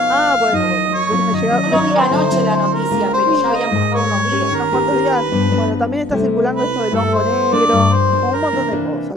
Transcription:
Already playing: B2 F3 A#3 D#4 F5
0.52 F#2 F3 A#3 D#4 D#5
0.95 C#5
1.11 F#3 C#4 F4
1.32 D#3 D#5
1.51 F#3 C#4 F4
1.72 F#3 C#4 F4 C#5
1.96 C5
2.10 D3 F#3 C4 E4
2.31 F#3 C4 E4
2.75 A#4
2.91 C#3 G#3 A#3 F4
3.14 C5
3.55 D#5
3.71 G#2 G#3 A#3 F4
3.94 C#5
4.32 A#3 C#4 G4
4.51 D#3 A#4
4.72 A#3 C#4 G4
4.91 A#3 C#4 G4
5.15 B4
5.31 G2 F3 B3 D4
5.51 F3 B3 D4
6.11 C3 G3 A3 E4
6.55 B4
6.91 G2 G3 A3 E4 A4
7.14 C5
7.52 F3 A#3 D4 D5
7.72 G2
7.94 C5
8.12 F3 A#3 D4
8.35 A#4
8.52 C3 E3 A#3 D4
8.71 E3 A#3 D4

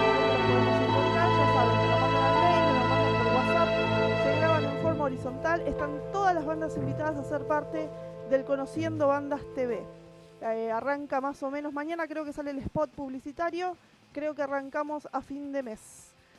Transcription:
Already playing: A1 A2 C4 G4 A4 E5 G5 A5 F#6
0.38 A2 F#4 F#5
0.87 A1 A2 C4 E4 A4 C5 E5
1.38 A2
1.87 A2
2.36 A2
2.69 F6
2.85 A2
3.34 A2
3.84 A2
4.33 A2
4.81 A1 A2 A4 C5 E5
5.80 C5
6.78 E1 E2
7.76 C5
8.74 A1 A2 A4 C5 E5
9.73 C5
10.71 E1 E2
11.70 C5

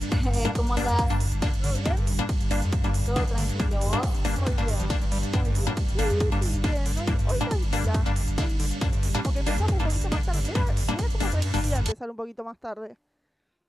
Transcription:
Already playing: G2
0.01 closed hi-hat
0.12 G2 G3 A#3 D4, kick, closed hi-hat, ride
0.23 G1 G2, closed hi-hat
0.33 G1 F2, open hi-hat
0.45 A2 G3 A#3 D4, closed hi-hat
0.55 kick, closed hi-hat, ride
0.67 G1, closed hi-hat
0.77 G1 G3 A#3 D4, open hi-hat
0.88 F2, closed hi-hat
0.99 G2, kick, closed hi-hat, ride
1.10 G1 G2 G3 A#3 D4, closed hi-hat
1.20 G1 F2, open hi-hat
1.32 G1, closed hi-hat
1.42 D3 G3 A#3 D4, kick, closed hi-hat, ride
1.54 G1, closed hi-hat
1.64 G1 D3, open hi-hat
1.75 closed hi-hat
1.86 G2 G3 A#3 D4, kick, closed hi-hat, ride
1.97 G1 G2, closed hi-hat
2.07 G1 F2, open hi-hat
2.19 A2 G3 A#3 D4, closed hi-hat
2.29 kick, closed hi-hat, ride
2.41 G1, closed hi-hat
2.51 G1 G3 A#3 D4, open hi-hat
2.62 F2, closed hi-hat
2.73 G2, kick, closed hi-hat, ride
2.84 G1 G2 G3 A#3 D4, closed hi-hat
2.94 G1 F2, open hi-hat
3.06 G1, closed hi-hat
3.16 D3 G3 A#3 D4, kick, closed hi-hat, ride
3.28 G1, closed hi-hat
3.38 G1 D3, open hi-hat
3.49 closed hi-hat
3.60 G2 G3 A#3 D4, kick, closed hi-hat, ride
3.71 G1 G2, closed hi-hat
3.81 G1 F2, open hi-hat
3.93 A2 G3 A#3 D4, closed hi-hat
4.03 kick, closed hi-hat, ride
4.15 G1, closed hi-hat
4.25 G1 G3 A#3 D4, open hi-hat
4.36 F2, closed hi-hat
4.47 G2, kick, closed hi-hat, ride
4.58 G1 G2 G3 A#3 D4, closed hi-hat
4.68 G1 G2, open hi-hat
4.80 G1 F3, closed hi-hat
4.90 G2 G3 A#3 D4, kick, closed hi-hat, ride
5.02 G1 G3, closed hi-hat
5.12 G1 G3, open hi-hat
5.23 closed hi-hat
5.33 G2 G3 A#3 D4, kick, closed hi-hat, ride
5.45 G1 G2, closed hi-hat
5.55 G1 F2, open hi-hat
5.67 A2 G3 A#3 D4, closed hi-hat
5.77 kick, closed hi-hat, ride
5.88 G1, closed hi-hat
5.99 G1 G3 A#3 D4, open hi-hat
6.10 F2, closed hi-hat
6.20 G2, kick, closed hi-hat, ride
6.32 G1 G2 G3 A#3 D4, closed hi-hat
6.42 G1 F2, open hi-hat
6.54 G1, closed hi-hat
6.64 D3 G3 A#3 D4, kick, closed hi-hat, ride
6.75 G1, closed hi-hat
6.86 G1 D3, open hi-hat
6.97 closed hi-hat
7.07 G2 G3 A#3 D4, kick, closed hi-hat, ride
7.19 G1 G2, closed hi-hat
7.29 G1 F2, open hi-hat
7.41 A2 G3 A#3 D4, closed hi-hat
7.51 kick, closed hi-hat, ride
7.62 G1, closed hi-hat
7.73 G1 G3 A#3 D4, open hi-hat
7.84 F2, closed hi-hat
7.94 G2, kick, closed hi-hat, ride
8.06 G1 G2 G3 A#3 D4, closed hi-hat
8.16 G1 F2, open hi-hat
8.28 G1, closed hi-hat
8.38 D3 G3 A#3 D4, kick, closed hi-hat, ride
8.49 G1, closed hi-hat
8.60 G1 D3, open hi-hat
8.71 closed hi-hat
8.81 G2 G3 A#3 D4, kick, closed hi-hat, ride
8.93 G1 G2, closed hi-hat
9.03 G1 F2, open hi-hat
9.15 A2 G3 A#3 D4, closed hi-hat
9.25 kick, closed hi-hat, ride
9.36 G1, closed hi-hat
9.46 G1 G3 A#3 D4, open hi-hat
9.58 F2, closed hi-hat
9.68 G2, kick, closed hi-hat, ride
9.80 G1 G2 G3 A#3 D4, closed hi-hat
9.90 G1 F2, open hi-hat
10.02 G1, closed hi-hat
10.12 D3 G3 A#3 D4, kick, closed hi-hat, ride
10.23 G1, closed hi-hat
10.33 G1 D3, open hi-hat
10.45 closed hi-hat
10.55 G2 G3 A#3 D4, kick, closed hi-hat, ride
10.67 G1 G2, closed hi-hat
10.77 G1 F2, open hi-hat
10.88 A2 G3 A#3 D4, closed hi-hat
10.99 kick, closed hi-hat, ride
11.10 G1, closed hi-hat
11.20 G1 G3 A#3 D4, open hi-hat
11.32 F2, closed hi-hat
11.42 G2, closed hi-hat, ride
11.54 G1 G2 G3 A#3 D4, open hi-hat
11.64 G1 G2, open hi-hat
11.75 G1 G2, closed hi-hat
11.86 F2, closed hi-hat, ride

